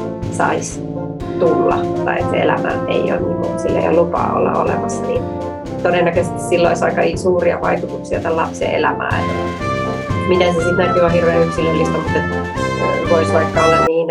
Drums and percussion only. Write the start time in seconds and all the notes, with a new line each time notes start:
0.22 concert bass drum, snare
0.71 concert bass drum, snare
1.20 concert bass drum, crash
1.45 snare
1.70 concert bass drum, snare
1.83 snare
1.95 snare
2.19 concert bass drum, snare
2.56 snare
2.69 concert bass drum, snare
2.93 snare
3.06 snare
3.18 concert bass drum
3.43 snare
3.68 concert bass drum, snare
3.79 snare
3.92 snare
4.17 concert bass drum, snare
4.54 snare
4.66 concert bass drum, snare
4.91 snare
5.03 snare
5.15 concert bass drum, crash
5.40 snare
5.65 concert bass drum, snare
5.78 snare
5.90 snare
6.15 concert bass drum, snare
6.52 snare
6.64 concert bass drum, snare
6.89 snare
7.01 snare
7.13 concert bass drum
7.38 snare
7.63 concert bass drum, snare
7.75 snare
7.88 snare
8.12 concert bass drum, snare
8.61 concert bass drum, snare
9.11 concert bass drum, snare, crash
9.60 concert bass drum, snare
10.09 concert bass drum, snare
10.34 snare
10.46 snare
10.58 concert bass drum, snare
10.95 snare
11.08 concert bass drum, snare
11.57 concert bass drum, snare
12.06 concert bass drum, snare
12.31 snare
12.43 snare
12.56 concert bass drum, snare
12.93 snare
13.05 concert bass drum, snare, crash
13.54 concert bass drum, snare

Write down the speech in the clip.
saisi tulla tai että se elämä ei ole, niin kuin, sillä ei ole lupaa olla olemassa, niin todennäköisesti silloin olisi aika suuria vaikutuksia tämän lapsen elämään. Että miten se sitten näkyy on hirveän yksilöllistä, mutta voisi vaikka olla niin,